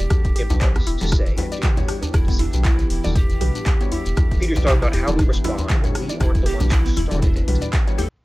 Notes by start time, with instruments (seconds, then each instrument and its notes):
Already playing: analog synth pad E3 B3 E4 G4, pan flute G4
0.10 felt piano G3 D4 F#4 A4, synth arpeggio sound G4, kick, cross-stick, closed hi-hat, djembe tone, djembe bass, shekere
0.25 sub bass E1, kick, closed hi-hat, shekere
0.36 synth arpeggio sound G4, open hi-hat
0.50 sub bass B1, felt piano G3 D4 F#4 B4, synth arpeggio sound D4, closed hi-hat, djembe slap, djembe tone, shekere
0.61 kick, clap, closed hi-hat, shekere
0.75 synth arpeggio sound B3, cross-stick, closed hi-hat, djembe tone, shekere
0.87 sub bass E1, synth arpeggio sound E4, open hi-hat
1.01 sub bass E1, felt piano G3 D4 F#4 A4, closed hi-hat, mid tom, shekere
1.12 synth arpeggio sound E4, kick, cross-stick, closed hi-hat, djembe tone, shekere
1.26 closed hi-hat, shekere
1.37 felt piano G3 D4 F#4 B4, open hi-hat, djembe slap, djembe tone
1.52 synth arpeggio sound D5, closed hi-hat, shekere
1.63 synth arpeggio sound G4, kick, clap, closed hi-hat, mid tom, shekere
1.77 felt piano G3 D4 F#4 C#5, closed hi-hat, djembe tone, shekere
1.88 synth arpeggio sound G4, cross-stick, open hi-hat
2.02 synth arpeggio sound D4, closed hi-hat, djembe tone, shekere
2.14 sub bass E1, felt piano G3 D4 F#4 A4, pan flute E4, kick, cross-stick, closed hi-hat, djembe bass, shekere
2.28 synth arpeggio sound B3, kick, closed hi-hat, shekere
2.39 pan flute D4, synth arpeggio sound E4, open hi-hat, djembe tone
2.53 sub bass B1, felt piano G3 D4 F#4 B4, closed hi-hat, shekere
2.65 synth arpeggio sound E4, pan flute E4, kick, clap, closed hi-hat, djembe tone, shekere
2.79 closed hi-hat, shekere
2.90 sub bass E1, pan flute E4, open hi-hat
3.04 sub bass E1, felt piano G3 D4 F#4 A4, synth arpeggio sound D5, closed hi-hat, mid tom, djembe tone, shekere
3.15 synth arpeggio sound G4, pan flute G4, kick, closed hi-hat, djembe bass, shekere
3.29 closed hi-hat, djembe tone, shekere
3.41 sub bass B1, felt piano G3 D4 F#4 B4, synth arpeggio sound G4, mid tom, open hi-hat
3.55 synth arpeggio sound D4, closed hi-hat, shekere
3.66 kick, clap, closed hi-hat, djembe tone, shekere
3.81 felt piano G3 D4 F#4 C#5, synth arpeggio sound B3, closed hi-hat, shekere
3.91 synth arpeggio sound E4, pan flute G4, open hi-hat, djembe tone
4.06 sub bass E1, closed hi-hat, shekere
4.17 felt piano G3 D4 F#4 A4, synth arpeggio sound E4, kick, cross-stick, closed hi-hat, djembe bass, shekere
4.31 sub bass E1, kick, closed hi-hat, djembe tone, shekere
4.43 open hi-hat
4.56 sub bass B1, felt piano G3 D4 F#4 B4, synth arpeggio sound D5, closed hi-hat, djembe slap, djembe tone, shekere
4.68 pan flute E4, synth arpeggio sound G4, kick, clap, closed hi-hat, shekere
4.82 cross-stick, closed hi-hat, shekere
4.93 sub bass E1, synth arpeggio sound G4, open hi-hat, djembe tone
5.08 sub bass E1, felt piano G3 D4 F#4 A4, synth arpeggio sound D4, closed hi-hat, mid tom, shekere
5.19 pan flute D4, kick, cross-stick, closed hi-hat, djembe tone, shekere
5.33 synth arpeggio sound B3, closed hi-hat, shekere
5.44 felt piano G3 D4 F#4 B4, synth arpeggio sound E4, open hi-hat, djembe slap
5.58 closed hi-hat, djembe tone, shekere
5.70 synth arpeggio sound E4, kick, clap, closed hi-hat, mid tom, shekere
5.84 felt piano G3 D4 F#4 C#5, closed hi-hat, djembe tone, shekere
5.95 cross-stick, open hi-hat
6.09 synth arpeggio sound D5, closed hi-hat, shekere
6.20 sub bass E1, felt piano G3 D4 F#4 A4, pan flute E4, synth arpeggio sound G4, analog synth pad B4, kick, cross-stick, closed hi-hat, djembe bass, shekere
6.35 kick, closed hi-hat, djembe tone, shekere
6.46 synth arpeggio sound G4, pan flute G4, open hi-hat
6.60 sub bass B1, felt piano G3 D4 F#4 B4, synth arpeggio sound D4, closed hi-hat, high conga, low conga, shekere
6.71 pan flute E4, kick, clap, closed hi-hat, djembe tone, shekere
6.86 synth arpeggio sound B3, closed hi-hat, shekere
6.96 sub bass E1, synth arpeggio sound E4, pan flute E4, open hi-hat, high conga, djembe tone, low conga
7.11 sub bass E1, felt piano G3 D4 F#4 A4, closed hi-hat, mid tom, shekere
7.22 pan flute D4, synth arpeggio sound E4, kick, closed hi-hat, high conga, djembe bass, shekere
7.36 closed hi-hat, djembe tone, shekere
7.48 sub bass B1, felt piano G3 D4 F#4 B4, mid tom, open hi-hat
7.61 synth arpeggio sound D5, closed hi-hat, djembe tone, shekere
7.73 synth arpeggio sound G4, kick, clap, closed hi-hat, shekere
7.87 felt piano G3 D4 F#4 C#5, closed hi-hat, shekere
7.98 synth arpeggio sound G4, pan flute A4, open hi-hat, high conga, djembe tone